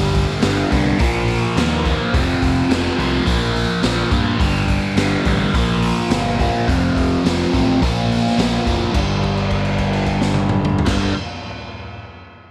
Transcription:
Already playing: picked electric bass G1, overdriven electric guitar G2 D3 G3
0.15 kick, open hi-hat
0.40 picked electric bass G1, overdriven electric guitar G2 D3 G3, snare, open hi-hat
0.71 picked electric bass C2, overdriven electric guitar G2 D3 G3, kick, open hi-hat
0.99 picked electric bass A#1, overdriven electric guitar A#2 F3 A#3, kick, open hi-hat
1.28 open hi-hat
1.56 picked electric bass D#2, overdriven electric guitar A#2 F3 A#3, snare, open hi-hat
1.85 overdriven electric guitar A#2 F3 A#3, kick, open hi-hat
2.13 picked electric bass F1, overdriven electric guitar F2 C3 F3, kick, open hi-hat
2.42 picked electric bass F1, kick, open hi-hat
2.69 picked electric bass F1, overdriven electric guitar F2 C3 F3, snare, open hi-hat
2.97 picked electric bass C2, overdriven electric guitar F2 C3 F3, kick, open hi-hat
3.24 picked electric bass A#1, overdriven electric guitar A#2 F3 A#3, kick, open hi-hat
3.56 open hi-hat
3.82 picked electric bass A#1, overdriven electric guitar A#2 F3 A#3, snare, open hi-hat
4.11 picked electric bass G2, overdriven electric guitar A#2 F3 A#3, kick, open hi-hat
4.37 picked electric bass G1, overdriven electric guitar G2 D3 G3, kick, open hi-hat
4.68 kick, open hi-hat
4.96 picked electric bass G1, overdriven electric guitar G2 D3 G3, snare, open hi-hat
5.25 picked electric bass A1, overdriven electric guitar G2 D3 G3, kick, open hi-hat
5.54 picked electric bass A#1, overdriven electric guitar A#2 F3 A#3, kick, open hi-hat
5.82 open hi-hat
6.10 picked electric bass G1, overdriven electric guitar A#2 F3, snare, open hi-hat
6.14 overdriven electric guitar A#3
6.39 overdriven electric guitar A#2 F3 A#3, kick, open hi-hat
6.67 picked electric bass F1, overdriven electric guitar F2 C3 F3, kick, open hi-hat
6.96 picked electric bass F1, kick, open hi-hat
7.24 picked electric bass F1, overdriven electric guitar F2 C3 F3, snare, open hi-hat
7.52 picked electric bass A1, overdriven electric guitar F2 C3 F3, kick, open hi-hat
7.82 picked electric bass A#1, overdriven electric guitar A#2 F3 A#3, kick, open hi-hat
8.12 open hi-hat
8.27 snare
8.37 picked electric bass A#1, overdriven electric guitar A#2 F3 A#3, snare, open hi-hat
8.65 picked electric bass F#1, overdriven electric guitar A#2 F3 A#3, kick, open hi-hat
8.91 picked electric bass G1, overdriven electric guitar G2 D3 G3, kick, crash
9.23 kick, crash
9.37 crash
9.51 kick, crash
9.65 crash
9.78 kick, crash
9.93 crash
10.06 kick, crash
10.21 snare
10.34 high tom
10.49 mid tom
10.65 mid tom
10.79 floor tom
10.85 picked electric bass G1, overdriven electric guitar G2 D3, kick, snare, crash
10.89 overdriven electric guitar G3

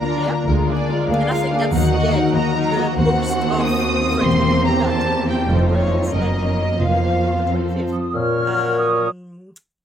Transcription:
Already playing: cello section D2, harp D3 A#3 A#4, violin section A#5
0.05 viola section D4 F4, harp F4, violin section A#4 D5
0.27 harp A#3, viola section A#3 D4, violin section A#4 D5
0.47 cello section D2, double bass section D2, harp D3, viola section G#3 F4, violin section A#4
0.69 harp A#3, viola section A#3 D4, violin section G#4 D5
0.90 viola section G#3 F4, harp G#4, violin section A#4
1.10 cello section D2, viola section A#3 D4, violin section G#4 D5 F5, harp A#4
1.31 viola section G#3 F4, harp G#4, violin section A#4
1.52 viola section A#3 D4, harp A#3, violin section G#4 D5
1.72 cello section D#2, double bass section D#2, harp D#3, viola section F#3 D#4, violin section D#4 A#4 F#5
1.93 harp A#3, viola section A#3 F#4, violin section F#4 D#5
2.14 viola section F#3 D#4, violin section D#4 A#4, harp F#4
2.35 cello section D#2, viola section A#3 F#4, violin section F#4 D#5 A#5, harp A#4
2.56 viola section F#3 D#4, violin section D#4 A#4, harp F#4
2.77 viola section A#3 F#4, harp A#3, violin section F#4 D#5
2.97 cello section D#2, double bass section D#2, harp D#3, viola section A#3 C4, violin section F#4 C5 F#5
3.19 harp A#3
3.40 harp F#4
3.61 harp C5, violin section D#6
3.83 harp A#4
4.04 harp F#4
4.23 double bass section E1, cello section E2, harp E3, violin section G4 C6
4.45 harp A#3
4.65 harp G4, violin section A#5
4.87 harp C5, violin section A5
5.08 harp A#4
5.29 harp G4, violin section G5
5.50 double bass section F1, cello section F2, harp F2, viola section A3 D#4, violin section F4 C5
5.71 harp A3, violin section C#5
5.92 harp D#4 C5
6.13 double bass section F#1, cello section F#2, harp F#2, viola section A#3 C#4, violin section A#4 D#5
6.36 harp A#3
6.58 harp C#4 A#4
6.80 double bass section F1, cello section F2, harp F2, viola section F4, violin section C5 F5
7.04 harp C4
7.26 harp F4 A#4
7.47 harp F2, viola section C4, violin section A4
7.71 harp C4
7.93 harp F4 A4, flute section D#6
8.14 bassoon A#2, harp A#2, clarinet A#4, oboe C#5, flute section F6
8.36 harp C#4
8.58 harp A#4
8.78 harp C#5, flute section D#6

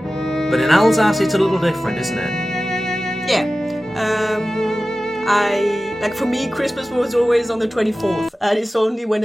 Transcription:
Already playing: harp B3 C#4
0.04 harp C#2, cello D#4
0.27 harp G#3
0.48 harp E3
0.71 harp B3
0.93 harp C#4
1.15 harp B3
1.38 harp C#4, cello E4
1.61 harp B3
1.83 harp B1, cello F#4
2.07 harp A3
2.31 harp E3
2.54 harp B3
2.79 harp C#4
3.04 harp B3
3.32 harp D4
3.36 cello D4
3.60 harp B3
3.87 harp A1, cello A4
4.13 harp G#3
4.38 harp E3
4.64 harp B3
4.90 harp C#4
5.16 harp B3
5.42 harp C#4
5.66 harp B3
5.91 harp E2
6.17 harp G#3
6.42 harp E3
6.67 harp B3
6.94 harp C#4
7.19 harp B3
7.45 harp C#4
7.69 harp B3
7.94 harp A1, cello E4
8.19 harp C#4

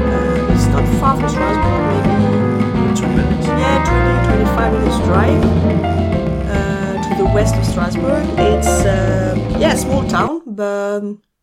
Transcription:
Already playing: upright bass C#2, trombone B3, flute G#4
0.07 high bongo, high conga, high timbale, long guiro
0.14 grand piano D#3 F3 A#3 B3
0.21 high bongo, high conga
0.36 high bongo, high conga, high timbale, short guiro, claves
0.49 upright bass G#1, grand piano D#3 F3 A#3 B3, high conga, short guiro
0.64 high bongo, high conga, high timbale, long guiro
0.77 grand piano D#3 F3 A#3 B3, high conga, high timbale, claves
0.92 upright bass C2, high bongo, low bongo, high conga, low timbale, short guiro
1.06 high bongo, high conga, high timbale, short guiro
1.12 grand piano D#3 F3 A#3 B3
1.20 trombone D4, flute A#4, high bongo, high conga, high timbale, long guiro, claves
1.34 trombone D#4, flute C5, high conga, high timbale
1.41 grand piano D#3 F3 A#3 D4
1.48 high bongo, high conga, short guiro
1.62 upright bass G2, trombone F4, flute D5, high timbale, short guiro, claves
1.76 grand piano D#3 F3 A#3 D4, trombone D4, flute A#4, high bongo, high conga, long guiro
1.91 trombone C4, flute A4, high conga, high timbale
2.04 upright bass G#2, grand piano D#3 F3 A#3 D4, flute G4, high bongo, low bongo, high conga, high timbale, low timbale, short guiro, claves
2.08 trombone C4
2.18 trombone B3, flute G#4, high conga, short guiro
2.33 high bongo, high conga, high timbale, long guiro
2.39 grand piano B2 F#3 A#3
2.47 high bongo, high conga
2.60 high bongo, high conga, high timbale, short guiro, claves
2.74 upright bass C#2, grand piano B2 F#3 A#3, high bongo, high conga, short guiro
2.88 high bongo, high conga, high timbale, long guiro
3.02 grand piano D#3 F3 B3, high conga, high timbale, claves
3.16 upright bass D#2, high bongo, low bongo, high conga, short guiro
3.30 high bongo, high conga, high timbale, short guiro
3.38 grand piano D#3 F3 B3
3.44 trombone D4, flute A#4, high bongo, high conga, high timbale, long guiro, claves
3.59 trombone D#4, flute C5, high conga, high timbale
3.67 grand piano F3 G3 C4
3.72 high bongo, high conga, short guiro
3.86 upright bass A#1, trombone F4, flute C5, high timbale, short guiro, claves
4.01 grand piano F3 G3 C4, high bongo, high conga, long guiro
4.15 trombone F4, flute D5, high conga, high timbale
4.29 upright bass C2, grand piano F3 G3 C4, trombone C4, flute G4, high bongo, low bongo, high conga, high timbale, short guiro, claves
4.44 trombone D4, flute A#4, high conga, short guiro
4.57 trombone C4, flute G4, high bongo, high conga, high timbale, long guiro
4.65 grand piano D#3 A#3 D4
4.71 trombone C4, flute A4, high bongo, high conga, high timbale
4.86 trombone A#3, flute G4, high bongo, high conga, high timbale, short guiro, claves
4.95 grand piano D#3, flute F4, high conga
4.99 upright bass F2, trombone A3, grand piano A#3 D4, high bongo, low timbale, short guiro
5.05 high conga
5.14 high bongo, low conga, low timbale, long guiro
5.27 grand piano G3 A3 D#4, high bongo, low timbale, claves
5.34 low conga
5.42 upright bass F2, low bongo, low conga, low timbale, short guiro
5.52 low conga
5.56 low bongo, low timbale, short guiro
5.62 grand piano G3 A3 D#4, low conga
5.69 grand piano G3 A3 E4, high bongo, high conga, high timbale, long guiro, claves
5.84 grand piano F5, high conga, high timbale
5.98 grand piano E5, high bongo, high conga, short guiro
6.12 upright bass C2, grand piano C5, low conga, high timbale, short guiro, claves
6.27 high bongo, high conga, low conga, long guiro
6.41 high conga, high timbale
6.54 upright bass E2, high bongo, low bongo, high conga, high timbale, low timbale, short guiro, claves
6.69 high conga, short guiro
6.83 grand piano G3 A#3 D4, high bongo, high conga, high timbale, long guiro
6.97 grand piano A5, high bongo, high conga
7.11 grand piano G5, high bongo, high conga, high timbale, short guiro, claves
7.25 upright bass A1, grand piano E5, high bongo, high conga, short guiro
7.38 grand piano G3 A#3 C#4, high bongo, high conga, high timbale, long guiro
7.53 high conga, high timbale, claves
7.67 upright bass D2, high bongo, low bongo, high conga, short guiro
7.81 high bongo, high conga, high timbale, short guiro
7.95 grand piano F3 C4 E4, high bongo, high conga, high timbale, long guiro, claves
8.09 grand piano D#4 D#5, high conga, high timbale
8.23 high bongo, high conga, short guiro
8.37 upright bass D2, grand piano F4 C5 D5 F5, low conga, high timbale, short guiro, claves
8.51 grand piano D4 F4 A4 D5, high bongo, high conga, long guiro
8.66 grand piano F4 C5 D5 F5, high conga, high timbale
8.80 upright bass A1, high bongo, low bongo, high conga, high timbale, short guiro, claves
8.94 high conga, short guiro
9.07 grand piano G3 C4 D#4, high bongo, high conga, high timbale, long guiro
9.22 high bongo, high conga
9.26 high timbale
9.36 high bongo, high conga, short guiro, claves
9.45 high timbale
9.49 upright bass D2, high bongo, high conga, short guiro
9.54 low timbale
9.64 grand piano F#3 C4 D#4, high bongo, high conga, low timbale, long guiro
9.74 low timbale
9.78 high conga, claves
9.92 upright bass G1, high bongo, low bongo, high conga, low timbale, short guiro
10.06 high bongo, high conga, short guiro
10.11 low timbale
10.20 grand piano A3 A#3 F4, high bongo, high conga, high timbale, long guiro, claves

